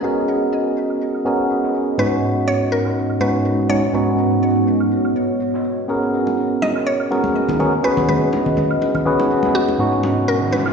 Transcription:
0.00 1.23 B3 medium
0.00 1.23 C#4 medium
0.00 1.23 F#4 medium
0.00 0.25 G#4 medium
0.00 3.21 G#4 medium
0.00 5.89 D#5 medium
0.00 tambourine medium
0.04 1.23 G#4 medium
0.04 1.23 A#4 medium
0.28 tambourine medium
0.41 closed hi-hat soft
0.53 tambourine medium
0.65 closed hi-hat soft
0.77 tambourine medium
0.90 high woodblock medium
1.02 tambourine medium
1.14 high woodblock medium
1.25 1.96 B3 medium
1.25 1.96 C#4 medium
1.25 1.96 F#4 medium
1.25 1.96 G#4 medium
1.25 1.97 A#4 medium
1.25 tambourine medium
1.50 tambourine medium
1.63 snare soft
1.75 tambourine medium
1.98 3.18 G#2 medium
1.98 5.89 G#2 medium
1.98 3.18 B3 medium
1.98 3.18 C#4 medium
1.98 3.18 D#4 medium
1.98 3.19 F#4 medium
1.98 2.44 B4 loud
1.98 tambourine medium
2.08 6.92 B3 medium
2.13 closed hi-hat soft
2.23 tambourine medium
2.48 2.73 C#5 loud
2.48 tambourine medium
2.72 3.22 A#4 medium
2.72 tambourine medium
2.85 snare soft
2.85 high woodblock medium
2.91 6.79 F#4 medium
2.97 tambourine medium
3.10 high woodblock medium
3.20 3.67 G#2 medium
3.20 3.67 B3 medium
3.20 3.67 C#4 medium
3.20 3.67 D#4 medium
3.20 3.67 F#4 medium
3.20 3.71 B4 medium
3.20 tambourine medium
3.40 7.46 C#5 medium
3.45 tambourine medium
3.69 3.82 G#2 medium
3.69 3.82 B3 medium
3.69 3.82 C#4 medium
3.69 3.82 D#4 medium
3.69 3.82 F#4 medium
3.69 4.39 C#5 medium
3.69 tambourine medium
3.83 closed hi-hat soft
3.93 5.13 G#2 medium
3.93 5.13 B3 medium
3.93 5.13 C#4 medium
3.93 5.13 D#4 medium
3.93 5.14 F#4 medium
3.93 tambourine medium
4.18 tambourine medium
4.32 closed hi-hat soft
4.43 tambourine medium
4.56 closed hi-hat soft
4.67 tambourine medium
4.80 high woodblock medium
4.92 tambourine medium
5.05 high woodblock medium
5.16 tambourine medium
5.40 tambourine medium
5.54 snare soft
5.64 tambourine medium
5.88 7.08 B3 medium
5.88 7.08 C#4 medium
5.88 7.08 F#4 medium
5.88 10.73 G#4 medium
5.88 7.09 G#4 medium
5.88 7.09 A#4 medium
5.88 tambourine medium
6.02 10.73 D#5 medium
6.02 closed hi-hat soft
6.14 tambourine medium
6.27 high bongo soft
6.37 tambourine medium
6.62 6.87 D#5 loud
6.62 tambourine medium
6.62 high bongo medium
6.75 snare soft
6.75 high woodblock medium
6.86 7.56 C#5 medium
6.86 tambourine medium
7.00 high woodblock medium
7.10 7.57 B3 medium
7.10 7.57 C#4 medium
7.10 7.57 F#4 medium
7.10 7.57 G#4 medium
7.10 7.57 A#4 medium
7.10 tambourine medium
7.10 high bongo soft
7.24 high conga medium
7.36 tambourine medium
7.48 high bongo medium
7.48 low conga medium
7.59 7.72 B3 medium
7.59 7.72 C#4 medium
7.59 7.72 F#4 medium
7.59 7.72 G#4 medium
7.59 7.72 A#4 medium
7.59 tambourine medium
7.59 high conga medium
7.72 closed hi-hat soft
7.83 9.03 B3 medium
7.83 9.03 C#4 medium
7.83 9.03 F#4 medium
7.83 9.04 G#4 medium
7.83 8.07 B4 medium
7.83 9.04 B4 medium
7.83 tambourine medium
7.97 high bongo soft
7.97 low conga medium
8.09 9.59 B4 medium
8.09 tambourine medium
8.09 high conga medium
8.22 closed hi-hat soft
8.33 tambourine medium
8.33 high bongo medium
8.46 closed hi-hat soft
8.46 low conga medium
8.57 tambourine medium
8.57 high conga medium
8.71 high woodblock medium
8.81 tambourine medium
8.81 high bongo soft
8.95 low conga medium
8.95 high woodblock medium
9.05 9.76 B3 medium
9.05 9.76 C#4 medium
9.05 9.77 F#4 medium
9.05 9.77 G#4 medium
9.05 9.77 B4 medium
9.05 tambourine medium
9.20 high bongo medium
9.31 tambourine medium
9.43 snare soft
9.43 high conga medium
9.55 10.30 F#4 medium
9.55 tambourine medium
9.68 high bongo soft
9.68 high conga medium
9.78 10.73 G#2 medium
9.78 10.73 B3 medium
9.78 10.73 C#4 medium
9.78 10.73 D#4 medium
9.78 10.73 F#4 medium
9.78 tambourine medium
9.78 riser medium
9.92 closed hi-hat soft
10.01 10.73 B3 medium
10.01 tambourine medium
10.01 high bongo medium
10.27 10.53 A#4 medium
10.27 tambourine medium
10.52 10.73 B4 medium
10.52 tambourine medium
10.52 high bongo medium
10.66 snare soft
10.66 high woodblock medium

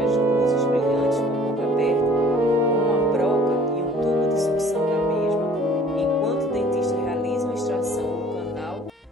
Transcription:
0.00 1.54 C#3 medium
0.00 0.43 A3 medium
0.00 0.77 E4 medium
0.00 0.81 B4 loud
0.41 0.82 B3 medium
0.79 1.21 C#4 medium
0.79 1.62 E4 medium
0.79 1.57 A4 medium
1.19 1.57 A3 medium
1.57 3.89 D3 medium
1.57 1.96 B3 medium
1.57 2.99 F4 medium
1.57 2.36 G#4 medium
1.97 2.38 B3 medium
2.35 2.78 A#3 medium
2.35 3.17 A#4 loud
2.77 3.18 G#3 medium
3.15 3.67 B3 medium
3.15 3.92 F4 medium
3.15 3.57 G#4 medium
3.55 3.93 F4 medium
3.93 4.58 D#3 medium
3.93 4.36 A#3 medium
3.93 4.73 G4 medium
3.93 4.71 D#5 medium
4.34 4.77 G3 medium
4.75 5.62 E3 medium
4.75 5.58 G#3 medium
4.75 5.19 A#4 medium
4.75 5.60 D#5 medium
5.17 5.38 G#4 medium
5.39 5.63 F#4 medium
5.59 6.49 D#3 medium
5.59 6.52 C#4 medium
5.59 6.05 E4 medium
5.59 6.49 C#5 medium
6.04 6.29 D#4 medium
6.27 6.49 G4 medium
6.49 8.90 G#2 medium
6.49 8.86 B3 medium
6.49 7.12 G4 medium
6.49 7.44 B4 soft
7.46 8.36 G#4 medium
7.46 7.94 B4 medium
7.92 8.41 A#4 medium
8.39 8.85 G#4 soft
8.85 8.90 E4 medium

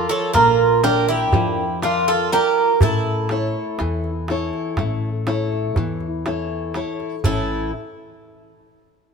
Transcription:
0.00 0.33 F3 medium
0.00 0.65 F4 medium
0.00 0.65 A#4 soft
0.00 0.65 D5 medium
0.09 0.33 A4 medium
0.09 0.34 C#5 medium
0.09 darbuka tek soft
0.33 1.34 A#1 medium
0.33 1.31 A#3 medium
0.33 0.80 F4 medium
0.33 0.83 A#4 loud
0.33 darbuka tek medium
0.33 darbuka dum medium
0.84 1.63 D4 soft
0.84 1.07 G4 medium
0.84 1.07 A#4 medium
0.84 1.63 A#4 soft
0.84 1.63 D5 medium
0.84 darbuka tek medium
1.08 1.79 E4 medium
1.08 1.84 G4 medium
1.33 2.37 F2 medium
1.33 2.29 F3 medium
1.33 darbuka dum medium
1.82 2.06 D4 medium
1.82 2.31 F4 medium
1.82 2.09 F4 medium
1.82 2.31 A#4 soft
1.82 2.32 D5 soft
1.82 darbuka tek medium
2.08 2.31 F4 medium
2.08 2.31 A4 loud
2.32 2.72 F4 medium
2.32 2.79 G4 medium
2.32 2.78 A#4 medium
2.32 2.72 A#4 soft
2.32 2.72 D5 medium
2.81 3.51 A1 medium
2.81 3.78 A3 medium
2.81 6.23 E4 medium
2.81 6.22 A4 medium
2.81 darbuka dum medium
3.29 4.10 E4 soft
3.29 4.10 A4 soft
3.29 4.10 C#5 soft
3.29 darbuka tek medium
3.79 4.49 E2 medium
3.79 4.75 E3 medium
3.79 darbuka tek medium
4.04 darbuka tek soft
4.28 5.09 E4 medium
4.28 5.09 A4 soft
4.28 5.09 C#5 medium
4.28 darbuka tek medium
4.53 darbuka tek soft
4.77 5.77 A1 medium
4.77 5.74 A3 medium
4.77 darbuka tek medium
4.77 darbuka dum medium
5.27 6.06 E4 medium
5.27 6.06 A4 soft
5.27 6.06 C#5 medium
5.27 darbuka tek medium
5.52 darbuka tek soft
5.76 6.80 E2 medium
5.76 6.72 E3 medium
5.76 darbuka dum medium
6.00 darbuka tek soft
6.26 6.74 E4 soft
6.26 6.75 A4 soft
6.26 6.75 C#5 soft
6.26 darbuka tek medium
6.74 7.15 E4 medium
6.74 7.15 A4 soft
6.74 7.15 C#5 soft
6.74 darbuka tek medium
7.00 darbuka tek soft
7.24 7.70 A1 medium
7.24 7.70 A2 medium
7.24 7.70 E3 soft
7.24 7.70 A3 soft
7.24 7.71 C#4 soft
7.24 7.71 E4 medium
7.24 7.71 E4 soft
7.24 7.70 A4 medium
7.24 darbuka dum medium

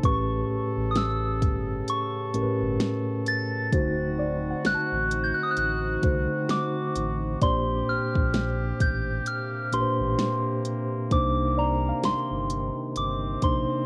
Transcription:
0.00 0.44 A1 loud
0.00 1.37 A2 medium
0.00 3.69 C#3 medium
0.00 1.37 A3 medium
0.00 1.37 C#4 medium
0.00 3.69 G4 medium
0.00 3.69 A4 medium
0.00 kick loud
0.00 closed hi-hat medium
0.04 1.37 G4 medium
0.04 1.38 B4 medium
0.04 0.93 C#6 loud
0.50 0.61 A1 soft
0.77 1.44 A1 medium
0.91 0.96 D#6 medium
0.96 1.91 E6 medium
0.96 snare loud
0.96 closed hi-hat medium
1.42 1.82 G1 medium
1.42 kick medium
1.42 closed hi-hat medium
1.88 3.23 C#6 loud
1.88 closed hi-hat medium
2.33 2.45 G1 medium
2.33 3.34 A2 medium
2.33 3.35 A3 medium
2.33 3.35 C#4 medium
2.33 3.35 G4 medium
2.33 2.42 A#4 medium
2.33 closed hi-hat medium
2.42 3.39 B4 medium
2.61 2.78 G1 medium
2.80 snare loud
2.80 closed hi-hat medium
3.26 4.70 A6 loud
3.26 closed hi-hat medium
3.72 4.53 D1 loud
3.72 5.06 D3 medium
3.72 5.06 A3 medium
3.72 9.22 C4 medium
3.72 7.38 D#4 medium
3.72 5.06 D#4 medium
3.72 7.38 F#4 medium
3.72 5.07 F#4 medium
3.72 5.07 C5 medium
3.72 kick loud
3.72 closed hi-hat medium
4.19 6.38 D5 medium
4.50 6.65 F#5 medium
4.65 4.76 A1 soft
4.65 5.25 F#6 loud
4.65 snare loud
4.65 closed hi-hat medium
4.74 6.89 A5 medium
4.92 5.32 A1 loud
5.11 closed hi-hat medium
5.24 5.34 G6 medium
5.34 5.43 F#6 medium
5.43 5.50 D#6 medium
5.51 5.57 F#6 medium
5.57 5.98 A1 medium
5.57 6.53 F#6 loud
5.57 closed hi-hat medium
6.03 6.27 C2 medium
6.03 7.04 D3 medium
6.03 7.04 A3 medium
6.03 7.04 D#4 medium
6.03 7.04 F#4 medium
6.03 7.05 C5 medium
6.03 kick loud
6.03 closed hi-hat medium
6.49 7.19 D6 medium
6.49 snare loud
6.49 closed hi-hat medium
6.96 7.36 A1 loud
6.96 closed hi-hat medium
7.41 7.82 A#1 loud
7.41 8.75 A#2 medium
7.41 13.86 C3 medium
7.41 8.75 A#3 medium
7.41 8.76 D4 medium
7.41 11.07 G4 medium
7.41 8.76 G4 medium
7.41 8.76 C5 medium
7.41 9.61 D5 medium
7.41 7.90 C6 loud
7.41 kick loud
7.41 closed hi-hat medium
7.88 7.99 A#1 soft
7.88 8.84 F6 loud
8.15 8.72 A#1 medium
8.15 kick loud
8.34 snare loud
8.34 closed hi-hat medium
8.80 9.21 A1 medium
8.80 9.28 G6 loud
8.80 kick medium
8.80 closed hi-hat medium
9.26 12.92 A#3 medium
9.26 9.74 F6 loud
9.26 closed hi-hat medium
9.72 9.84 A1 soft
9.72 10.73 A#2 medium
9.72 10.73 A#3 medium
9.72 10.73 D4 medium
9.72 10.74 G4 medium
9.72 9.81 B4 medium
9.72 11.08 C6 medium
9.72 closed hi-hat medium
9.80 10.77 C5 medium
10.00 10.16 A1 loud
10.19 snare loud
10.19 closed hi-hat medium
10.65 closed hi-hat medium
11.11 11.92 C2 loud
11.11 12.44 C3 medium
11.11 13.86 D#3 medium
11.11 12.45 A#3 medium
11.11 12.45 D4 medium
11.11 12.45 D#4 medium
11.11 12.45 C5 medium
11.11 11.55 D6 loud
11.11 kick loud
11.11 closed hi-hat medium
11.57 13.77 D5 medium
11.57 12.01 A#5 medium
11.89 13.86 F5 medium
12.03 12.14 G1 soft
12.03 12.99 C6 medium
12.03 snare loud
12.03 closed hi-hat medium
12.31 12.71 G1 loud
12.50 closed hi-hat medium
12.96 13.36 G1 loud
12.96 13.86 C4 medium
12.96 13.44 D6 medium
12.96 closed hi-hat medium
13.41 13.66 A#1 medium
13.41 13.86 C3 medium
13.41 13.86 A#3 medium
13.41 13.86 D4 medium
13.41 13.86 D#4 medium
13.41 13.86 C5 medium
13.41 13.86 C6 medium
13.41 kick medium
13.41 closed hi-hat medium

